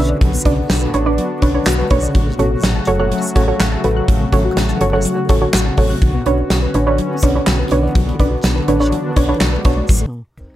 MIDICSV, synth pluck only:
0, 0, Header, 1, 2, 480
1, 0, Start_track
1, 0, Key_signature, 2, "minor"
1, 0, Tempo, 483871
1, 211, Time_signature, 4, 2, 24, 8
1, 9982, End_track
2, 0, Start_track
2, 0, Title_t, "Synth pluck"
2, 0, Program_c, 0, 84
2, 0, Note_on_c, 0, 62, 88
2, 0, Note_on_c, 0, 71, 76
2, 0, Note_on_c, 0, 76, 93
2, 109, Note_off_c, 0, 62, 0
2, 110, Note_off_c, 0, 71, 0
2, 110, Note_off_c, 0, 76, 0
2, 451, Note_on_c, 0, 62, 88
2, 452, Note_on_c, 0, 71, 78
2, 452, Note_on_c, 0, 74, 97
2, 590, Note_off_c, 0, 62, 0
2, 590, Note_off_c, 0, 71, 0
2, 590, Note_off_c, 0, 74, 0
2, 931, Note_on_c, 0, 71, 80
2, 932, Note_on_c, 0, 62, 86
2, 932, Note_on_c, 0, 73, 93
2, 1000, Note_off_c, 0, 71, 0
2, 1001, Note_off_c, 0, 62, 0
2, 1001, Note_off_c, 0, 73, 0
2, 1052, Note_on_c, 0, 62, 84
2, 1052, Note_on_c, 0, 71, 77
2, 1052, Note_on_c, 0, 74, 91
2, 1190, Note_off_c, 0, 62, 0
2, 1190, Note_off_c, 0, 71, 0
2, 1190, Note_off_c, 0, 74, 0
2, 1411, Note_on_c, 0, 71, 83
2, 1411, Note_on_c, 0, 73, 100
2, 1412, Note_on_c, 0, 62, 92
2, 1480, Note_off_c, 0, 71, 0
2, 1480, Note_off_c, 0, 73, 0
2, 1481, Note_off_c, 0, 62, 0
2, 1531, Note_on_c, 0, 62, 77
2, 1531, Note_on_c, 0, 71, 71
2, 1532, Note_on_c, 0, 73, 92
2, 1669, Note_off_c, 0, 62, 0
2, 1669, Note_off_c, 0, 71, 0
2, 1670, Note_off_c, 0, 73, 0
2, 1891, Note_on_c, 0, 62, 83
2, 1892, Note_on_c, 0, 71, 78
2, 1892, Note_on_c, 0, 73, 98
2, 2030, Note_off_c, 0, 62, 0
2, 2030, Note_off_c, 0, 71, 0
2, 2030, Note_off_c, 0, 73, 0
2, 2371, Note_on_c, 0, 69, 78
2, 2371, Note_on_c, 0, 73, 96
2, 2372, Note_on_c, 0, 66, 86
2, 2509, Note_off_c, 0, 69, 0
2, 2509, Note_off_c, 0, 73, 0
2, 2510, Note_off_c, 0, 66, 0
2, 2850, Note_on_c, 0, 73, 97
2, 2851, Note_on_c, 0, 66, 86
2, 2851, Note_on_c, 0, 69, 79
2, 2920, Note_off_c, 0, 66, 0
2, 2920, Note_off_c, 0, 69, 0
2, 2920, Note_off_c, 0, 73, 0
2, 2970, Note_on_c, 0, 73, 90
2, 2971, Note_on_c, 0, 66, 83
2, 2971, Note_on_c, 0, 69, 74
2, 3109, Note_off_c, 0, 66, 0
2, 3109, Note_off_c, 0, 69, 0
2, 3109, Note_off_c, 0, 73, 0
2, 3330, Note_on_c, 0, 66, 92
2, 3330, Note_on_c, 0, 69, 83
2, 3330, Note_on_c, 0, 73, 101
2, 3400, Note_off_c, 0, 66, 0
2, 3400, Note_off_c, 0, 69, 0
2, 3400, Note_off_c, 0, 73, 0
2, 3449, Note_on_c, 0, 66, 80
2, 3449, Note_on_c, 0, 69, 73
2, 3450, Note_on_c, 0, 73, 87
2, 3588, Note_off_c, 0, 66, 0
2, 3588, Note_off_c, 0, 69, 0
2, 3589, Note_off_c, 0, 73, 0
2, 3810, Note_on_c, 0, 69, 79
2, 3811, Note_on_c, 0, 66, 83
2, 3811, Note_on_c, 0, 71, 97
2, 3949, Note_off_c, 0, 69, 0
2, 3949, Note_off_c, 0, 71, 0
2, 3950, Note_off_c, 0, 66, 0
2, 4291, Note_on_c, 0, 66, 88
2, 4291, Note_on_c, 0, 69, 81
2, 4291, Note_on_c, 0, 73, 96
2, 4429, Note_off_c, 0, 73, 0
2, 4430, Note_off_c, 0, 66, 0
2, 4430, Note_off_c, 0, 69, 0
2, 4771, Note_on_c, 0, 66, 83
2, 4771, Note_on_c, 0, 69, 80
2, 4771, Note_on_c, 0, 73, 93
2, 4840, Note_off_c, 0, 66, 0
2, 4840, Note_off_c, 0, 69, 0
2, 4840, Note_off_c, 0, 73, 0
2, 4890, Note_on_c, 0, 69, 77
2, 4890, Note_on_c, 0, 73, 93
2, 4891, Note_on_c, 0, 66, 83
2, 5029, Note_off_c, 0, 66, 0
2, 5029, Note_off_c, 0, 69, 0
2, 5029, Note_off_c, 0, 73, 0
2, 5251, Note_on_c, 0, 66, 88
2, 5251, Note_on_c, 0, 69, 83
2, 5251, Note_on_c, 0, 73, 99
2, 5320, Note_off_c, 0, 66, 0
2, 5320, Note_off_c, 0, 69, 0
2, 5320, Note_off_c, 0, 73, 0
2, 5370, Note_on_c, 0, 66, 81
2, 5371, Note_on_c, 0, 69, 73
2, 5371, Note_on_c, 0, 73, 89
2, 5509, Note_off_c, 0, 66, 0
2, 5509, Note_off_c, 0, 73, 0
2, 5510, Note_off_c, 0, 69, 0
2, 5731, Note_on_c, 0, 66, 87
2, 5731, Note_on_c, 0, 69, 80
2, 5731, Note_on_c, 0, 73, 94
2, 5869, Note_off_c, 0, 69, 0
2, 5869, Note_off_c, 0, 73, 0
2, 5870, Note_off_c, 0, 66, 0
2, 6212, Note_on_c, 0, 62, 88
2, 6212, Note_on_c, 0, 71, 80
2, 6213, Note_on_c, 0, 73, 97
2, 6350, Note_off_c, 0, 62, 0
2, 6350, Note_off_c, 0, 71, 0
2, 6350, Note_off_c, 0, 73, 0
2, 6693, Note_on_c, 0, 62, 88
2, 6693, Note_on_c, 0, 71, 79
2, 6693, Note_on_c, 0, 73, 93
2, 6761, Note_off_c, 0, 62, 0
2, 6761, Note_off_c, 0, 71, 0
2, 6761, Note_off_c, 0, 73, 0
2, 6813, Note_on_c, 0, 62, 85
2, 6813, Note_on_c, 0, 71, 76
2, 6813, Note_on_c, 0, 73, 95
2, 6950, Note_off_c, 0, 71, 0
2, 6950, Note_off_c, 0, 73, 0
2, 6951, Note_off_c, 0, 62, 0
2, 7173, Note_on_c, 0, 71, 84
2, 7174, Note_on_c, 0, 62, 90
2, 7174, Note_on_c, 0, 73, 99
2, 7241, Note_off_c, 0, 71, 0
2, 7242, Note_off_c, 0, 62, 0
2, 7242, Note_off_c, 0, 73, 0
2, 7295, Note_on_c, 0, 71, 71
2, 7295, Note_on_c, 0, 73, 89
2, 7296, Note_on_c, 0, 62, 79
2, 7431, Note_off_c, 0, 71, 0
2, 7432, Note_off_c, 0, 62, 0
2, 7432, Note_off_c, 0, 73, 0
2, 7654, Note_on_c, 0, 62, 88
2, 7655, Note_on_c, 0, 71, 79
2, 7655, Note_on_c, 0, 73, 95
2, 7791, Note_off_c, 0, 62, 0
2, 7791, Note_off_c, 0, 71, 0
2, 7791, Note_off_c, 0, 73, 0
2, 8132, Note_on_c, 0, 62, 86
2, 8132, Note_on_c, 0, 71, 82
2, 8132, Note_on_c, 0, 74, 98
2, 8270, Note_off_c, 0, 62, 0
2, 8270, Note_off_c, 0, 71, 0
2, 8270, Note_off_c, 0, 74, 0
2, 8612, Note_on_c, 0, 62, 87
2, 8612, Note_on_c, 0, 71, 81
2, 8612, Note_on_c, 0, 73, 95
2, 8681, Note_off_c, 0, 62, 0
2, 8681, Note_off_c, 0, 71, 0
2, 8681, Note_off_c, 0, 73, 0
2, 8731, Note_on_c, 0, 71, 77
2, 8732, Note_on_c, 0, 62, 81
2, 8732, Note_on_c, 0, 73, 91
2, 8870, Note_off_c, 0, 62, 0
2, 8870, Note_off_c, 0, 71, 0
2, 8870, Note_off_c, 0, 73, 0
2, 9091, Note_on_c, 0, 73, 100
2, 9092, Note_on_c, 0, 62, 90
2, 9092, Note_on_c, 0, 71, 83
2, 9160, Note_off_c, 0, 73, 0
2, 9161, Note_off_c, 0, 62, 0
2, 9161, Note_off_c, 0, 71, 0
2, 9212, Note_on_c, 0, 71, 74
2, 9213, Note_on_c, 0, 62, 81
2, 9213, Note_on_c, 0, 73, 92
2, 9350, Note_off_c, 0, 62, 0
2, 9350, Note_off_c, 0, 71, 0
2, 9350, Note_off_c, 0, 73, 0
2, 9572, Note_on_c, 0, 62, 85
2, 9573, Note_on_c, 0, 71, 79
2, 9573, Note_on_c, 0, 73, 97
2, 9710, Note_off_c, 0, 62, 0
2, 9710, Note_off_c, 0, 71, 0
2, 9710, Note_off_c, 0, 73, 0
2, 9982, End_track
0, 0, End_of_file